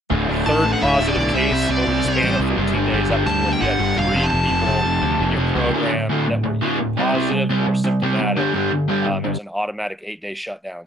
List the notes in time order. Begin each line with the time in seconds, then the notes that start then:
0.10 D1 D2 A2 D3
0.28 D1 D2 A2 D3
0.46 A1 D2 A2 D3 A5
0.64 D2 A2 D3
0.73 F#5
0.81 D1 D2 A2 D3 E5
0.99 D1 D2 A2 D3
1.08 D5
1.16 B1 D2 A2 D3
1.33 C2 C3 G3 C4 E5
1.51 C2 C3 G3 C4
1.69 C2 C3 G3 C4 D5
1.87 C2 C3 G3 C4
2.04 C2 C3 G3 C4 C5
2.22 A1 C3 G3 C4
2.39 C2 C3 G3 C4
2.57 F#1 C3 G3 C4
2.74 G1 G2 D3 G3
2.92 G1 G2 D3 G3
3.09 G1 G2 D3 G3
3.26 D2 G2 D3 G3 A5
3.45 G2 D3 G3
3.53 G5
3.62 G1 G2 D3 G3 F#5
3.79 G1 G2 D3 G3
3.96 E1 G2 D3 G3 F5
4.13 F1 F2 C3 F3
4.23 A5
4.30 F1 F2 C3 F3 A5
4.49 F1 F2 C3 F3
4.65 F1 F2 C3 F3
4.84 F1 F2 C3 F3
5.02 D2 F2 C3 F3
5.19 F1 F2 C3 F3
5.36 F1 F2 C3 F3
5.55 C#2 F2 C3 F3
5.74 D2 A2 D3
5.92 D2 A2
6.09 D2 A2 D3
6.27 D2 A2
6.44 D2 A2
6.61 D2 A2 D3
6.80 D2 A2
6.97 C3 G3 C4
7.14 C3 G3 C4
7.30 C3 G3
7.49 C3 G3 C4
7.66 C3 G3
7.84 C3 G3
8.02 C3 G3 C4
8.20 C3 G3
8.36 G2 D3 G3
8.53 G2 D3 G3
8.71 G2 D3
8.88 G2 D3 G3
9.05 G2 D3
9.24 G2 D3